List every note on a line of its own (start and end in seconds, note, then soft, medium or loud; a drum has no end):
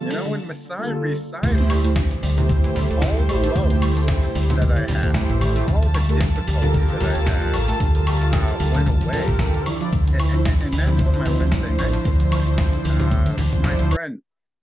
0.00 0.21 D3 medium
0.00 0.33 D3 medium
0.00 0.22 G3 medium
0.00 0.22 A#3 medium
0.00 0.34 A#3 medium
0.00 0.22 F4 medium
0.00 0.22 A4 medium
0.00 0.33 A4 medium
0.00 0.34 F5 medium
0.00 0.36 A5 medium
0.10 0.20 G3 medium
0.10 open hi-hat loud
0.10 cabasa medium
0.25 0.32 D3 medium
0.25 0.30 D3 loud
0.25 0.32 G3 medium
0.25 0.32 A#3 medium
0.25 0.32 F4 medium
0.25 0.32 A4 medium
0.25 cabasa soft
0.78 1.15 D3 medium
0.78 1.15 G3 medium
0.78 1.15 A#3 medium
0.78 1.16 F4 medium
0.78 1.16 A4 loud
1.43 2.02 D2 medium
1.43 1.53 C3 medium
1.43 1.78 A3 loud
1.43 5.64 A3 medium
1.43 1.79 E4 medium
1.43 5.64 G4 medium
1.43 1.79 G4 medium
1.43 5.64 C5 medium
1.43 1.79 C5 loud
1.43 kick loud
1.43 closed hi-hat loud
1.43 tambourine medium
1.43 crash loud
1.43 cabasa medium
1.58 1.66 E3 medium
1.58 closed hi-hat soft
1.58 cabasa soft
1.69 1.84 G3 loud
1.69 open hi-hat loud
1.69 tambourine medium
1.69 high woodblock medium
1.84 1.91 A3 loud
1.84 1.96 A3 medium
1.84 1.91 E4 medium
1.84 1.91 G4 medium
1.84 1.91 C5 loud
1.84 closed hi-hat soft
1.84 tambourine soft
1.84 cabasa medium
1.96 2.06 C3 medium
1.96 kick loud
1.96 snare loud
1.96 closed hi-hat medium
1.96 tambourine soft
1.96 cabasa medium
2.11 2.16 E3 medium
2.11 closed hi-hat soft
2.11 cabasa soft
2.23 2.69 D2 medium
2.23 2.33 G3 medium
2.23 open hi-hat medium
2.23 tambourine loud
2.36 2.42 C3 loud
2.36 3.93 A3 medium
2.36 3.93 E4 medium
2.36 3.93 G4 medium
2.36 3.94 C5 loud
2.36 closed hi-hat soft
2.36 tambourine soft
2.36 low conga loud
2.36 cabasa medium
2.49 2.59 C3 medium
2.49 kick loud
2.49 closed hi-hat medium
2.49 tambourine medium
2.49 cabasa medium
2.64 2.69 E3 loud
2.64 closed hi-hat soft
2.64 tambourine soft
2.64 high conga medium
2.64 cabasa soft
2.75 2.85 D2 medium
2.75 2.90 G3 loud
2.75 open hi-hat loud
2.75 tambourine medium
2.75 low conga medium
2.90 3.29 D2 medium
2.90 3.02 A3 medium
2.90 closed hi-hat soft
2.90 tambourine soft
2.90 cabasa medium
3.02 3.08 C3 loud
3.02 kick loud
3.02 snare loud
3.02 closed hi-hat medium
3.02 tambourine medium
3.02 cabasa medium
3.17 3.25 E3 medium
3.17 closed hi-hat soft
3.17 tambourine soft
3.17 cabasa soft
3.29 3.47 A1 loud
3.29 3.39 G3 medium
3.29 open hi-hat medium
3.29 tambourine medium
3.29 high woodblock medium
3.44 3.49 A3 loud
3.44 closed hi-hat soft
3.44 tambourine soft
3.44 cabasa medium
3.56 4.15 D2 loud
3.56 3.66 C3 medium
3.56 kick loud
3.56 closed hi-hat medium
3.56 tambourine medium
3.56 cabasa medium
3.70 3.78 E3 medium
3.70 closed hi-hat soft
3.70 cabasa soft
3.82 3.96 G3 loud
3.82 open hi-hat loud
3.82 tambourine medium
3.82 high woodblock medium
3.96 4.46 A3 medium
3.96 4.08 A3 medium
3.96 4.46 E4 medium
3.96 4.47 G4 medium
3.96 4.47 C5 medium
3.96 closed hi-hat soft
3.96 tambourine soft
3.96 cabasa medium
4.08 4.19 C3 medium
4.08 kick loud
4.08 snare loud
4.08 closed hi-hat medium
4.08 tambourine medium
4.08 cabasa medium
4.23 4.28 E3 medium
4.23 closed hi-hat soft
4.23 tambourine soft
4.23 cabasa soft
4.35 4.81 D2 medium
4.35 4.45 G3 medium
4.35 open hi-hat loud
4.35 tambourine medium
4.49 4.55 C3 loud
4.49 4.56 A3 medium
4.49 4.57 E4 medium
4.49 4.57 G4 medium
4.49 4.57 C5 medium
4.49 closed hi-hat soft
4.49 tambourine soft
4.49 low conga loud
4.49 cabasa medium
4.62 4.72 C3 medium
4.62 kick loud
4.62 closed hi-hat medium
4.62 tambourine medium
4.62 cabasa medium
4.76 4.81 E3 loud
4.76 closed hi-hat soft
4.76 tambourine soft
4.76 high conga medium
4.76 cabasa soft
4.88 4.98 D2 medium
4.88 5.02 G3 loud
4.88 open hi-hat loud
4.88 tambourine medium
4.88 low conga medium
5.02 5.10 D2 medium
5.02 5.66 A3 loud
5.02 5.14 A3 medium
5.02 5.66 E4 medium
5.02 5.67 G4 medium
5.02 5.67 C5 loud
5.02 kick medium
5.02 closed hi-hat soft
5.02 tambourine soft
5.02 cabasa medium
5.14 5.21 C3 loud
5.14 kick loud
5.14 snare loud
5.14 closed hi-hat medium
5.14 tambourine medium
5.14 cabasa medium
5.29 5.61 A1 medium
5.29 5.38 E3 medium
5.29 closed hi-hat soft
5.29 tambourine soft
5.29 cabasa soft
5.41 5.51 G3 medium
5.41 open hi-hat medium
5.41 tambourine medium
5.41 high conga medium
5.41 high woodblock medium
5.55 5.61 A3 loud
5.55 closed hi-hat soft
5.55 tambourine soft
5.55 cabasa medium
5.68 6.27 D2 loud
5.68 5.78 D3 medium
5.68 9.62 F4 medium
5.68 9.62 A5 medium
5.68 kick loud
5.68 closed hi-hat medium
5.68 tambourine medium
5.68 cabasa medium
5.82 5.91 F3 medium
5.82 closed hi-hat soft
5.82 cabasa soft
5.94 6.08 G3 loud
5.94 open hi-hat loud
5.94 tambourine medium
5.94 high woodblock medium
6.09 6.16 A3 loud
6.09 6.21 A3 medium
6.09 6.16 F4 medium
6.09 6.16 G4 medium
6.09 6.16 A#4 loud
6.09 closed hi-hat soft
6.09 tambourine soft
6.09 cabasa medium
6.20 6.31 D3 medium
6.20 kick loud
6.20 snare loud
6.20 closed hi-hat medium
6.20 tambourine medium
6.20 cabasa medium
6.35 6.41 F3 medium
6.35 closed hi-hat soft
6.35 cabasa soft
6.47 6.94 D2 medium
6.47 6.58 G3 medium
6.47 open hi-hat loud
6.47 tambourine medium
6.61 6.67 D3 loud
6.61 8.18 F4 medium
6.61 8.18 G4 medium
6.61 8.18 A4 medium
6.61 8.19 A#4 loud
6.61 closed hi-hat soft
6.61 tambourine soft
6.61 low conga loud
6.61 cabasa medium
6.74 6.84 D3 medium
6.74 kick loud
6.74 closed hi-hat medium
6.74 tambourine medium
6.74 cabasa medium
6.88 6.93 F3 loud
6.88 closed hi-hat soft
6.88 tambourine soft
6.88 high conga medium
6.88 cabasa soft
7.00 7.10 D2 medium
7.00 7.15 G3 loud
7.00 open hi-hat loud
7.00 tambourine medium
7.00 low conga loud
7.15 7.54 D2 medium
7.15 7.27 A3 medium
7.15 closed hi-hat soft
7.15 tambourine soft
7.15 cabasa medium
7.27 7.33 D3 loud
7.27 kick loud
7.27 snare loud
7.27 closed hi-hat medium
7.27 tambourine soft
7.27 cabasa medium
7.41 7.50 F3 medium
7.41 closed hi-hat soft
7.41 tambourine soft
7.41 cabasa soft
7.54 7.71 A1 medium
7.54 7.64 G3 medium
7.54 open hi-hat loud
7.54 tambourine medium
7.54 high woodblock medium
7.68 7.73 A3 loud
7.68 closed hi-hat soft
7.68 tambourine soft
7.68 cabasa medium
7.80 8.39 D2 loud
7.80 7.90 D3 medium
7.80 kick loud
7.80 closed hi-hat medium
7.80 tambourine soft
7.80 cabasa medium
7.95 8.03 F3 medium
7.95 closed hi-hat soft
7.95 cabasa soft
8.06 8.21 G3 loud
8.06 open hi-hat loud
8.06 tambourine medium
8.06 high woodblock medium
8.21 8.33 A3 medium
8.21 8.71 F4 medium
8.21 8.71 G4 medium
8.21 8.71 A4 medium
8.21 8.72 A#4 medium
8.21 closed hi-hat soft
8.21 tambourine soft
8.21 cabasa medium
8.33 8.43 D3 medium
8.33 kick loud
8.33 snare loud
8.33 closed hi-hat medium
8.33 tambourine soft
8.33 cabasa medium
8.47 8.53 F3 medium
8.47 closed hi-hat soft
8.47 tambourine soft
8.47 cabasa soft
8.60 9.06 D2 medium
8.60 8.70 G3 medium
8.60 open hi-hat loud
8.60 tambourine medium
8.74 8.80 D3 loud
8.74 8.81 A3 medium
8.74 8.81 F4 medium
8.74 8.81 G4 medium
8.74 8.82 A#4 medium
8.74 closed hi-hat soft
8.74 tambourine soft
8.74 low conga medium
8.74 cabasa medium
8.86 8.97 D3 medium
8.86 kick loud
8.86 closed hi-hat medium
8.86 tambourine medium
8.86 cabasa medium
9.01 9.06 F3 loud
9.01 closed hi-hat soft
9.01 tambourine soft
9.01 high conga medium
9.01 cabasa soft
9.13 9.23 F3 medium
9.13 9.63 F4 medium
9.13 9.64 G4 medium
9.13 9.63 A4 loud
9.13 9.64 A#4 loud
9.13 open hi-hat loud
9.13 tambourine medium
9.13 low conga medium
9.27 9.35 A1 medium
9.27 9.36 A3 medium
9.27 kick medium
9.27 closed hi-hat soft
9.27 tambourine soft
9.27 cabasa medium
9.39 9.50 D3 medium
9.39 kick loud
9.39 snare loud
9.39 closed hi-hat medium
9.39 tambourine soft
9.39 cabasa medium
9.54 9.66 D3 medium
9.54 closed hi-hat soft
9.54 tambourine soft
9.54 cabasa soft
9.66 9.77 F3 medium
9.66 9.80 F3 medium
9.66 13.87 F3 medium
9.66 9.77 D4 medium
9.66 9.77 E4 medium
9.66 11.77 E4 medium
9.66 13.97 C5 medium
9.66 9.78 D5 medium
9.66 open hi-hat loud
9.66 tambourine medium
9.66 high conga medium
9.66 high woodblock medium
9.81 9.87 F3 loud
9.81 9.86 F3 medium
9.81 9.88 D4 medium
9.81 9.88 E4 medium
9.81 9.88 D5 loud
9.81 closed hi-hat soft
9.81 tambourine soft
9.81 cabasa medium
9.92 10.52 D2 loud
9.92 10.03 C3 medium
9.92 kick loud
9.92 closed hi-hat medium
9.92 tambourine medium
9.92 cabasa medium
10.07 10.16 D3 medium
10.07 closed hi-hat soft
10.07 cabasa soft
10.18 10.33 E3 loud
10.18 open hi-hat loud
10.18 tambourine medium
10.18 high woodblock medium
10.33 10.40 F3 loud
10.33 10.45 F3 medium
10.33 10.40 D4 medium
10.33 10.41 E4 medium
10.33 10.41 C5 loud
10.33 closed hi-hat soft
10.33 tambourine soft
10.33 cabasa medium
10.45 10.56 C3 medium
10.45 kick loud
10.45 snare loud
10.45 closed hi-hat medium
10.45 tambourine medium
10.45 cabasa medium
10.61 10.65 D3 medium
10.61 closed hi-hat soft
10.61 cabasa soft
10.72 11.18 D2 medium
10.72 10.83 E3 medium
10.72 open hi-hat loud
10.72 tambourine medium
10.86 10.92 C3 loud
10.86 12.42 F3 medium
10.86 12.43 D4 medium
10.86 12.43 E4 medium
10.86 12.43 C5 loud
10.86 closed hi-hat soft
10.86 tambourine soft
10.86 low conga medium
10.86 cabasa medium
10.99 11.09 C3 medium
10.99 kick loud
10.99 closed hi-hat medium
10.99 tambourine soft
10.99 cabasa medium
11.14 11.19 D3 loud
11.14 closed hi-hat soft
11.14 tambourine soft
11.14 high conga medium
11.14 cabasa soft
11.26 11.35 D2 medium
11.26 11.39 E3 loud
11.26 open hi-hat loud
11.26 tambourine medium
11.26 low conga medium
11.40 11.79 D2 medium
11.40 11.52 F3 medium
11.40 closed hi-hat soft
11.40 tambourine soft
11.40 cabasa medium
11.52 11.58 C3 loud
11.52 kick loud
11.52 snare loud
11.52 closed hi-hat medium
11.52 tambourine soft
11.52 cabasa medium
11.66 11.75 D3 medium
11.66 closed hi-hat soft
11.66 tambourine soft
11.66 cabasa soft
11.78 11.96 A1 loud
11.78 11.89 E3 medium
11.78 13.97 D4 medium
11.78 open hi-hat medium
11.78 tambourine loud
11.78 high woodblock medium
11.93 11.98 F3 loud
11.93 closed hi-hat soft
11.93 tambourine soft
11.93 cabasa medium
12.05 12.64 D2 loud
12.05 12.15 C3 medium
12.05 kick loud
12.05 closed hi-hat medium
12.05 tambourine soft
12.05 cabasa medium
12.20 12.28 D3 medium
12.20 closed hi-hat soft
12.20 cabasa soft
12.32 12.46 E3 loud
12.32 open hi-hat loud
12.32 tambourine medium
12.32 high woodblock medium
12.46 12.96 F3 medium
12.46 12.58 F3 medium
12.46 12.96 D4 medium
12.46 12.96 E4 medium
12.46 12.96 C5 medium
12.46 closed hi-hat soft
12.46 tambourine soft
12.46 cabasa medium
12.58 12.68 C3 medium
12.58 kick loud
12.58 snare loud
12.58 closed hi-hat medium
12.58 tambourine medium
12.58 cabasa medium
12.72 12.78 D3 medium
12.72 closed hi-hat soft
12.72 tambourine soft
12.72 cabasa soft
12.84 13.31 D2 medium
12.84 12.95 E3 medium
12.84 open hi-hat medium
12.84 tambourine medium
12.99 13.04 C3 loud
12.99 13.06 F3 medium
12.99 13.06 D4 medium
12.99 13.06 E4 medium
12.99 13.07 C5 medium
12.99 closed hi-hat soft
12.99 tambourine soft
12.99 low conga loud
12.99 cabasa medium
13.11 13.21 C3 medium
13.11 kick loud
13.11 closed hi-hat medium
13.11 tambourine medium
13.11 cabasa medium
13.26 13.31 D3 loud
13.26 closed hi-hat soft
13.26 tambourine soft
13.26 high conga medium
13.26 cabasa soft
13.37 13.47 D2 medium
13.37 13.52 E3 loud
13.37 open hi-hat loud
13.37 tambourine loud
13.37 low conga medium
13.52 13.60 D2 loud
13.52 13.89 F3 loud
13.52 13.64 F3 medium
13.52 13.90 D4 medium
13.52 13.90 E4 medium
13.52 13.90 C5 loud
13.52 kick medium
13.52 closed hi-hat soft
13.52 tambourine soft
13.52 cabasa medium
13.64 13.70 C3 loud
13.64 kick loud
13.64 snare loud
13.64 closed hi-hat medium
13.64 tambourine medium
13.64 cabasa medium
13.79 13.97 D2 medium
13.79 13.87 D3 medium
13.79 closed hi-hat soft
13.79 tambourine soft
13.79 cabasa soft
13.91 13.97 E3 medium
13.91 13.97 A3 medium
13.91 13.97 E4 medium
13.91 open hi-hat medium
13.91 tambourine medium
13.91 high conga medium
13.91 high woodblock medium